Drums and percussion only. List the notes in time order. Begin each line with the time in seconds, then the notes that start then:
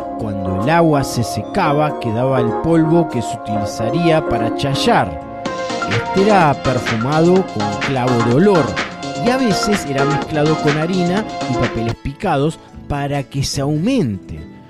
5.46 kick, closed hi-hat, crash, tambourine, shaker
5.58 closed hi-hat, tambourine, shaker
5.70 open hi-hat
5.82 closed hi-hat, tambourine, high woodblock, shaker
5.93 kick, clap, closed hi-hat, tambourine, shaker
6.06 closed hi-hat, tambourine, shaker
6.17 open hi-hat
6.29 closed hi-hat, tambourine, shaker
6.41 kick, closed hi-hat, tambourine, shaker
6.53 closed hi-hat, tambourine, high conga, shaker
6.65 open hi-hat
6.77 tambourine, shaker
6.88 kick, clap, closed hi-hat, shaker
7.01 closed hi-hat, tambourine, high woodblock, shaker
7.12 open hi-hat
7.24 tambourine, shaker
7.36 kick, closed hi-hat, tambourine, shaker
7.48 open hi-hat, tambourine, shaker
7.60 open hi-hat
7.72 closed hi-hat, tambourine, shaker
7.83 kick, clap, closed hi-hat, shaker
7.96 closed hi-hat, tambourine, shaker
8.07 open hi-hat
8.20 closed hi-hat, tambourine, shaker
8.31 kick, closed hi-hat, tambourine, shaker
8.44 closed hi-hat, tambourine, shaker
8.55 open hi-hat, high conga, high woodblock
8.68 tambourine, high conga, shaker
8.78 kick, clap, closed hi-hat, shaker
8.91 closed hi-hat, tambourine, high conga, shaker
9.03 open hi-hat
9.15 closed hi-hat, tambourine, shaker
9.27 kick, closed hi-hat, tambourine, shaker
9.39 closed hi-hat, tambourine, shaker
9.51 open hi-hat
9.63 closed hi-hat, tambourine, high woodblock, shaker
9.74 kick, clap, closed hi-hat, tambourine, shaker
9.86 closed hi-hat, tambourine, shaker
9.98 open hi-hat
10.10 closed hi-hat, tambourine, shaker
10.22 kick, closed hi-hat, tambourine, shaker
10.34 closed hi-hat, tambourine, high conga, shaker
10.46 open hi-hat
10.58 tambourine, shaker
10.69 kick, clap, closed hi-hat, shaker
10.82 closed hi-hat, tambourine, high woodblock, shaker
10.93 open hi-hat
11.06 tambourine, shaker
11.17 kick, closed hi-hat, tambourine, shaker
11.29 open hi-hat, tambourine, shaker
11.41 open hi-hat
11.53 closed hi-hat, tambourine, shaker
11.64 kick, clap, closed hi-hat, tambourine, shaker
11.77 closed hi-hat, tambourine, high conga, shaker
11.89 kick, open hi-hat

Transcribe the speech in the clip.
Cuando el agua se secaba, quedaba el polvo que se utilizaría para chayar. Este era perfumado con clavo de olor y a veces era mezclado con harina y papeles picados para que se aumente.